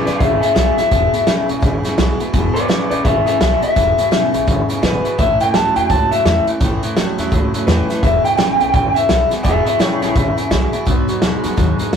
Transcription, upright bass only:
0.07 0.17 B1 medium
0.20 0.37 G#1 medium
0.42 muted upright bass stroke medium
0.56 0.72 B1 medium
0.78 muted upright bass stroke medium
0.92 1.08 E1 medium
1.14 muted upright bass stroke medium
1.27 1.43 G#1 medium
1.49 1.59 B1 medium
1.62 1.79 G#1 medium
1.84 muted upright bass stroke medium
1.97 2.14 B1 medium
2.19 muted upright bass stroke medium
2.34 2.50 E1 medium
2.69 2.85 G#1 loud
2.91 3.01 B1 medium
3.05 3.21 G#1 loud
3.27 muted upright bass stroke medium
3.40 3.57 B1 medium
3.62 muted upright bass stroke medium
3.77 3.93 E1 medium
4.12 4.28 G#1 medium
4.34 4.44 B1 medium
4.47 4.64 G#1 loud
4.83 4.99 G#1 medium
5.05 muted upright bass stroke medium
5.19 5.35 A1 medium
5.41 muted upright bass stroke medium
5.54 5.70 C#2 medium
5.76 5.86 E2 medium
5.90 6.06 C#2 medium
6.11 muted upright bass stroke medium
6.25 6.41 E2 medium
6.47 muted upright bass stroke medium
6.61 6.77 A1 medium
6.82 muted upright bass stroke medium
6.96 7.12 C#2 medium
7.18 7.28 E2 medium
7.32 7.48 C#2 loud
7.54 muted upright bass stroke medium
7.67 7.83 E2 loud
7.89 muted upright bass stroke medium
8.03 8.19 E1 medium
8.24 muted upright bass stroke medium
8.38 8.54 G#1 medium
8.60 8.70 B1 medium
8.74 8.90 G#1 loud
8.96 muted upright bass stroke medium
9.09 9.26 B1 medium
9.31 muted upright bass stroke medium
9.45 9.61 E1 medium
9.66 muted upright bass stroke medium
9.80 9.96 G#1 medium
10.01 10.12 B1 medium
10.16 10.32 G#1 loud
10.38 muted upright bass stroke medium
10.51 10.67 B1 medium
10.87 11.03 B1 medium
11.23 11.39 D#2 medium
11.44 11.54 F#2 medium
11.58 11.74 D#2 loud
11.80 muted upright bass stroke medium
11.93 11.96 F#2 medium

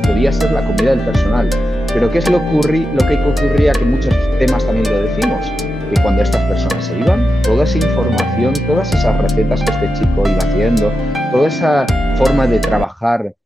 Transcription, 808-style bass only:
0.04 1.11 E1 medium
1.15 2.96 E1 loud
3.00 3.56 F1 loud
3.58 3.97 F1 loud
3.96 4.10 A1 medium
4.11 5.92 F1 loud
5.96 6.67 A#1 loud
7.07 8.05 A#1 loud
8.03 8.50 F2 medium
8.48 8.90 A#1 medium
8.93 9.69 D1 loud
9.67 9.90 A1 medium
9.89 10.03 D1 medium
10.04 11.11 D1 loud
11.89 12.84 E1 loud

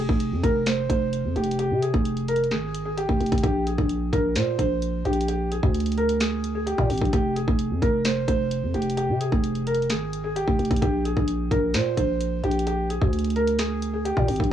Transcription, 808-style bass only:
0.09 0.34 F1 loud
0.32 0.43 F2 loud
0.44 0.88 F1 loud
0.90 1.26 F1 loud
1.24 1.35 F2 loud
1.36 1.72 F1 loud
1.71 1.92 C3 loud
1.94 2.53 F1 loud
2.51 3.06 G#1 loud
3.09 3.20 F1 loud
3.21 3.32 F1 loud
3.32 3.43 F1 loud
3.44 3.77 A#1 loud
3.78 4.12 A#1 loud
4.13 4.37 A#1 loud
4.36 4.58 A#2 loud
4.59 5.03 A#1 loud
5.05 5.61 A#1 loud
5.63 6.74 D2 loud
6.78 6.89 A#2 loud
6.90 7.01 G#1 loud
7.01 7.12 A#1 loud
7.13 7.46 F1 loud
7.48 7.72 F1 loud
7.71 7.82 F2 loud
7.82 8.26 F1 loud
8.28 8.64 F1 loud
8.63 8.74 F2 medium
8.74 9.11 F1 loud
9.09 9.31 C3 loud
9.32 9.91 F1 loud
9.90 10.45 G#1 loud
10.47 10.59 F1 loud
10.59 10.70 F1 loud
10.71 10.82 F1 loud
10.82 11.15 A#1 loud
11.17 11.50 A#1 loud
11.51 11.76 A#1 loud
11.74 11.96 A#2 loud
11.97 12.42 A#1 loud
12.44 12.99 A#1 loud
13.01 14.13 D2 loud
14.17 14.28 A#2 loud
14.28 14.39 G#1 loud
14.40 14.51 A#1 loud

